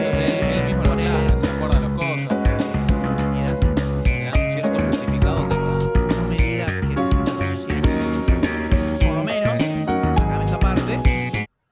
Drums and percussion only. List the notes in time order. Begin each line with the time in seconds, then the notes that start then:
0.27 snare, closed hi-hat
0.56 closed hi-hat
0.85 kick, closed hi-hat
1.01 snare
1.14 closed hi-hat
1.29 kick
1.43 snare, closed hi-hat
1.72 kick, closed hi-hat
2.00 closed hi-hat
2.16 snare
2.30 closed hi-hat
2.45 kick
2.59 snare, closed hi-hat
2.88 kick, closed hi-hat
3.18 closed hi-hat
3.47 closed hi-hat
3.62 kick
3.77 snare, closed hi-hat
4.05 kick, closed hi-hat
4.34 kick, closed hi-hat
4.63 closed hi-hat
4.92 snare, closed hi-hat
5.22 kick, closed hi-hat
5.51 closed hi-hat
5.80 closed hi-hat
5.95 kick
6.10 snare, closed hi-hat
6.38 kick, closed hi-hat
6.68 closed hi-hat
6.97 closed hi-hat
7.11 kick
7.26 snare, closed hi-hat
7.55 closed hi-hat
7.84 kick, crash, low conga
8.00 snare, muted conga
8.13 closed hi-hat
8.28 kick
8.43 snare, closed hi-hat, muted conga
8.58 muted conga
8.71 kick, open hi-hat, low conga
9.00 kick, closed hi-hat, high conga
9.16 muted conga
9.30 closed hi-hat
9.59 snare, closed hi-hat
9.75 high conga
9.88 closed hi-hat, high conga, low conga
10.18 kick, closed hi-hat, muted conga, low conga
10.34 muted conga
10.47 closed hi-hat
10.61 kick
10.77 snare, closed hi-hat
10.92 muted conga
11.05 kick, snare, open hi-hat, low conga
11.33 closed hi-hat, high conga